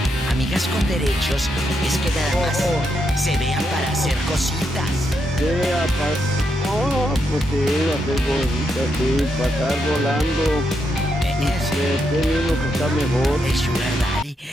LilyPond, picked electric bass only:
\new Staff \with { instrumentName = "Picked electric bass" } { \clef bass \time 4/4 \key g \minor \tempo 4 = 118 c,8 c,8 f,8 c,8 ees,8 cis,8 cis,4 | g,,8 g,,8 bes,,8 g,,8 g,,8 g,,8 f,8 d,8 | f,,8 f,,8 f,,8 c,8 f,4 f,,8 g,,8 | g,,8 g,,8 bes,,8 g,,8 g,,8 g,,8 f,8 d,8 |
ees,8 ees,8 ees,8 bes,,8 ees4 ees,8 a,8 | g,,8 g,,8 bes,,8 g,,8 g,,8 g,,8 f,8 d,8 | f,,8 f,,8 f,,8 c,8 f,4 a,,8 g,,8 | }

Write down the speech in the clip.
Amigas con derechos es que nada más Oh, se vean no. para hacer cositas. Sí, apa- no, pues sí, a hacer cositas, sí, pasar volando. Eh, Y si tiene uno, pues está mejor. El Sugar Daddy.